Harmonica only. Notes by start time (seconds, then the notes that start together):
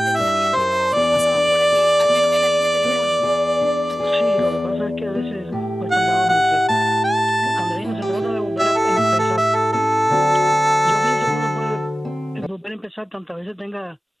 Already playing: G5
0.16 E5
0.56 C5
0.93 D5
5.91 F#5
6.29 F#5
6.69 A5
7.04 A5
8.59 E5
8.78 A4
8.98 E5
9.19 A4
9.37 E5
9.55 A4
9.73 A4